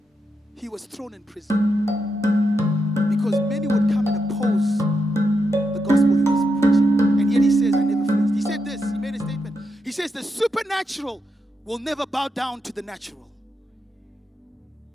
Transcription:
0, 0, Header, 1, 2, 480
1, 0, Start_track
1, 0, Tempo, 732601
1, 983, Time_signature, 6, 3, 24, 8
1, 8011, End_track
2, 0, Start_track
2, 0, Title_t, "Kalimba"
2, 0, Program_c, 0, 108
2, 983, Note_on_c, 0, 56, 73
2, 1231, Note_on_c, 0, 77, 50
2, 1374, Note_off_c, 0, 56, 0
2, 1466, Note_on_c, 0, 56, 67
2, 1696, Note_on_c, 0, 51, 67
2, 1705, Note_off_c, 0, 56, 0
2, 1942, Note_on_c, 0, 56, 61
2, 1947, Note_off_c, 0, 77, 0
2, 2179, Note_on_c, 0, 73, 48
2, 2416, Note_off_c, 0, 56, 0
2, 2419, Note_off_c, 0, 51, 0
2, 2423, Note_on_c, 0, 56, 71
2, 2662, Note_on_c, 0, 77, 53
2, 2814, Note_off_c, 0, 56, 0
2, 2900, Note_off_c, 0, 73, 0
2, 2901, Note_on_c, 0, 56, 63
2, 3142, Note_off_c, 0, 56, 0
2, 3144, Note_on_c, 0, 51, 64
2, 3381, Note_on_c, 0, 56, 56
2, 3382, Note_off_c, 0, 77, 0
2, 3624, Note_on_c, 0, 73, 52
2, 3858, Note_off_c, 0, 56, 0
2, 3861, Note_on_c, 0, 61, 67
2, 3863, Note_off_c, 0, 51, 0
2, 3866, Note_on_c, 0, 56, 72
2, 4103, Note_off_c, 0, 73, 0
2, 4103, Note_on_c, 0, 82, 57
2, 4255, Note_off_c, 0, 56, 0
2, 4333, Note_off_c, 0, 61, 0
2, 4341, Note_on_c, 0, 61, 65
2, 4344, Note_on_c, 0, 56, 70
2, 4538, Note_off_c, 0, 56, 0
2, 4581, Note_on_c, 0, 56, 73
2, 4813, Note_off_c, 0, 61, 0
2, 4821, Note_on_c, 0, 61, 59
2, 4822, Note_off_c, 0, 82, 0
2, 5066, Note_on_c, 0, 78, 56
2, 5167, Note_off_c, 0, 56, 0
2, 5299, Note_on_c, 0, 56, 66
2, 5302, Note_off_c, 0, 61, 0
2, 5539, Note_on_c, 0, 77, 58
2, 5544, Note_off_c, 0, 78, 0
2, 5771, Note_off_c, 0, 56, 0
2, 5779, Note_on_c, 0, 56, 64
2, 6028, Note_on_c, 0, 51, 73
2, 6256, Note_off_c, 0, 56, 0
2, 6261, Note_off_c, 0, 77, 0
2, 6264, Note_on_c, 0, 56, 63
2, 6504, Note_on_c, 0, 73, 49
2, 6613, Note_off_c, 0, 51, 0
2, 6744, Note_off_c, 0, 56, 0
2, 6984, Note_off_c, 0, 73, 0
2, 8011, End_track
0, 0, End_of_file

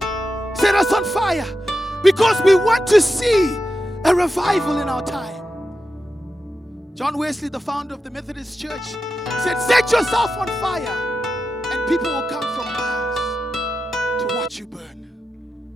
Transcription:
0, 0, Header, 1, 2, 480
1, 0, Start_track
1, 0, Tempo, 1092896
1, 14, Time_signature, 4, 2, 24, 8
1, 974, Tempo, 1125704
1, 2414, Tempo, 1171875
1, 2894, Tempo, 1252610
1, 3854, Tempo, 1188119
1, 4334, Tempo, 1176471
1, 4814, Tempo, 1138520
1, 6016, End_track
2, 0, Start_track
2, 0, Title_t, "Guzheng"
2, 0, Program_c, 0, 107
2, 0, Note_on_c, 0, 64, 37
2, 5, Note_on_c, 0, 57, 54
2, 8, Note_on_c, 0, 69, 82
2, 258, Note_off_c, 0, 64, 0
2, 258, Note_on_c, 0, 71, 79
2, 738, Note_on_c, 0, 74, 84
2, 960, Note_on_c, 0, 47, 53
2, 972, Note_off_c, 0, 71, 0
2, 974, Note_off_c, 0, 69, 0
2, 974, Note_on_c, 0, 71, 86
2, 1444, Note_off_c, 0, 57, 0
2, 1448, Note_on_c, 0, 69, 71
2, 1533, Note_off_c, 0, 74, 0
2, 1847, Note_off_c, 0, 71, 0
2, 1921, Note_off_c, 0, 47, 0
2, 1922, Note_on_c, 0, 52, 47
2, 1928, Note_on_c, 0, 62, 64
2, 2201, Note_off_c, 0, 62, 0
2, 2201, Note_on_c, 0, 63, 64
2, 2371, Note_off_c, 0, 63, 0
2, 2371, Note_on_c, 0, 64, 64
2, 2385, Note_off_c, 0, 69, 0
2, 3359, Note_off_c, 0, 64, 0
2, 3372, Note_off_c, 0, 52, 0
2, 3635, Note_on_c, 0, 69, 43
2, 3663, Note_off_c, 0, 69, 0
2, 3664, Note_on_c, 0, 69, 32
2, 3694, Note_off_c, 0, 69, 0
2, 3696, Note_on_c, 0, 69, 36
2, 3724, Note_off_c, 0, 69, 0
2, 3726, Note_on_c, 0, 69, 31
2, 3757, Note_off_c, 0, 69, 0
2, 3758, Note_on_c, 0, 69, 37
2, 3789, Note_off_c, 0, 69, 0
2, 3791, Note_on_c, 0, 69, 30
2, 3817, Note_off_c, 0, 69, 0
2, 3818, Note_on_c, 0, 69, 34
2, 3849, Note_on_c, 0, 47, 53
2, 3867, Note_on_c, 0, 71, 74
2, 4023, Note_on_c, 0, 74, 72
2, 4136, Note_on_c, 0, 78, 55
2, 4178, Note_on_c, 0, 76, 72
2, 4337, Note_off_c, 0, 69, 0
2, 4338, Note_on_c, 0, 69, 72
2, 4496, Note_off_c, 0, 71, 0
2, 4498, Note_on_c, 0, 71, 69
2, 4650, Note_off_c, 0, 69, 0
2, 4651, Note_on_c, 0, 69, 68
2, 4774, Note_off_c, 0, 74, 0
2, 4789, Note_off_c, 0, 78, 0
2, 4813, Note_off_c, 0, 71, 0
2, 4815, Note_on_c, 0, 71, 75
2, 4881, Note_off_c, 0, 76, 0
2, 4986, Note_on_c, 0, 76, 80
2, 5143, Note_on_c, 0, 74, 78
2, 5201, Note_on_c, 0, 86, 33
2, 5219, Note_on_c, 0, 83, 39
2, 5230, Note_on_c, 0, 81, 42
2, 5246, Note_on_c, 0, 78, 48
2, 5257, Note_off_c, 0, 76, 0
2, 5258, Note_on_c, 0, 76, 47
2, 5280, Note_off_c, 0, 74, 0
2, 5282, Note_on_c, 0, 74, 50
2, 5294, Note_off_c, 0, 47, 0
2, 5295, Note_off_c, 0, 71, 0
2, 5297, Note_on_c, 0, 71, 76
2, 5455, Note_off_c, 0, 74, 0
2, 5457, Note_on_c, 0, 74, 82
2, 5573, Note_off_c, 0, 69, 0
2, 5614, Note_off_c, 0, 76, 0
2, 5616, Note_on_c, 0, 76, 82
2, 5715, Note_off_c, 0, 86, 0
2, 5779, Note_off_c, 0, 71, 0
2, 5780, Note_on_c, 0, 71, 87
2, 5789, Note_off_c, 0, 83, 0
2, 5841, Note_off_c, 0, 81, 0
2, 5923, Note_off_c, 0, 78, 0
2, 5932, Note_off_c, 0, 76, 0
2, 5933, Note_on_c, 0, 76, 88
2, 6016, Note_off_c, 0, 71, 0
2, 6016, Note_off_c, 0, 74, 0
2, 6016, Note_off_c, 0, 76, 0
2, 6016, End_track
0, 0, End_of_file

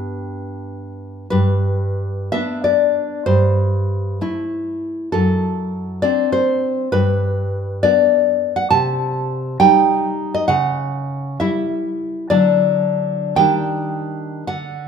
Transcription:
0, 0, Header, 1, 2, 480
1, 0, Start_track
1, 0, Tempo, 696864
1, 906, Time_signature, 6, 3, 24, 8
1, 1369, Tempo, 634249
1, 3289, Tempo, 598205
1, 9529, Tempo, 696056
1, 10009, Tempo, 738916
1, 11227, End_track
2, 0, Start_track
2, 0, Title_t, "Nylon-string guitar"
2, 0, Program_c, 0, 24
2, 0, Note_on_c, 0, 43, 61
2, 0, Note_on_c, 0, 59, 46
2, 0, Note_on_c, 0, 62, 46
2, 0, Note_on_c, 0, 79, 84
2, 630, Note_off_c, 0, 79, 0
2, 862, Note_off_c, 0, 43, 0
2, 868, Note_off_c, 0, 59, 0
2, 875, Note_off_c, 0, 62, 0
2, 898, Note_on_c, 0, 71, 85
2, 909, Note_on_c, 0, 43, 67
2, 1581, Note_off_c, 0, 71, 0
2, 1595, Note_off_c, 0, 43, 0
2, 1621, Note_on_c, 0, 76, 97
2, 1627, Note_on_c, 0, 59, 52
2, 1633, Note_on_c, 0, 62, 57
2, 1850, Note_off_c, 0, 76, 0
2, 1863, Note_on_c, 0, 74, 76
2, 2309, Note_off_c, 0, 59, 0
2, 2312, Note_off_c, 0, 62, 0
2, 2317, Note_off_c, 0, 74, 0
2, 2332, Note_on_c, 0, 72, 88
2, 2337, Note_on_c, 0, 43, 63
2, 3034, Note_off_c, 0, 43, 0
2, 3052, Note_on_c, 0, 57, 53
2, 3057, Note_on_c, 0, 64, 59
2, 3746, Note_off_c, 0, 57, 0
2, 3746, Note_off_c, 0, 72, 0
2, 3747, Note_off_c, 0, 64, 0
2, 3769, Note_on_c, 0, 69, 84
2, 3782, Note_on_c, 0, 42, 70
2, 4460, Note_off_c, 0, 69, 0
2, 4474, Note_off_c, 0, 42, 0
2, 4491, Note_on_c, 0, 74, 89
2, 4497, Note_on_c, 0, 60, 53
2, 4503, Note_on_c, 0, 62, 60
2, 4721, Note_off_c, 0, 74, 0
2, 4733, Note_on_c, 0, 72, 91
2, 5183, Note_off_c, 0, 60, 0
2, 5186, Note_off_c, 0, 62, 0
2, 5195, Note_off_c, 0, 72, 0
2, 5212, Note_on_c, 0, 71, 95
2, 5218, Note_on_c, 0, 43, 67
2, 5915, Note_off_c, 0, 71, 0
2, 5925, Note_off_c, 0, 43, 0
2, 5941, Note_on_c, 0, 74, 93
2, 5949, Note_on_c, 0, 59, 55
2, 5953, Note_on_c, 0, 62, 60
2, 6499, Note_off_c, 0, 74, 0
2, 6528, Note_on_c, 0, 78, 81
2, 6612, Note_off_c, 0, 59, 0
2, 6613, Note_off_c, 0, 62, 0
2, 6640, Note_off_c, 0, 78, 0
2, 6643, Note_on_c, 0, 81, 99
2, 6650, Note_on_c, 0, 48, 73
2, 7325, Note_off_c, 0, 81, 0
2, 7336, Note_off_c, 0, 48, 0
2, 7360, Note_on_c, 0, 79, 103
2, 7363, Note_on_c, 0, 55, 58
2, 7368, Note_on_c, 0, 63, 65
2, 7938, Note_off_c, 0, 79, 0
2, 7959, Note_on_c, 0, 75, 85
2, 8053, Note_off_c, 0, 55, 0
2, 8056, Note_off_c, 0, 63, 0
2, 8063, Note_off_c, 0, 75, 0
2, 8066, Note_on_c, 0, 78, 97
2, 8073, Note_on_c, 0, 49, 76
2, 8773, Note_off_c, 0, 78, 0
2, 8784, Note_off_c, 0, 49, 0
2, 8804, Note_on_c, 0, 76, 84
2, 8810, Note_on_c, 0, 55, 53
2, 8814, Note_on_c, 0, 64, 61
2, 9034, Note_off_c, 0, 76, 0
2, 9499, Note_off_c, 0, 55, 0
2, 9499, Note_off_c, 0, 64, 0
2, 9528, Note_on_c, 0, 74, 95
2, 9531, Note_on_c, 0, 54, 47
2, 9534, Note_on_c, 0, 50, 66
2, 9537, Note_on_c, 0, 62, 52
2, 10224, Note_off_c, 0, 74, 0
2, 10226, Note_off_c, 0, 54, 0
2, 10228, Note_off_c, 0, 62, 0
2, 10232, Note_off_c, 0, 50, 0
2, 10247, Note_on_c, 0, 79, 92
2, 10250, Note_on_c, 0, 51, 66
2, 10253, Note_on_c, 0, 55, 48
2, 10255, Note_on_c, 0, 62, 47
2, 10937, Note_off_c, 0, 79, 0
2, 10940, Note_off_c, 0, 55, 0
2, 10942, Note_off_c, 0, 62, 0
2, 10943, Note_off_c, 0, 51, 0
2, 10968, Note_on_c, 0, 78, 75
2, 10973, Note_on_c, 0, 50, 57
2, 11227, Note_off_c, 0, 50, 0
2, 11227, Note_off_c, 0, 78, 0
2, 11227, End_track
0, 0, End_of_file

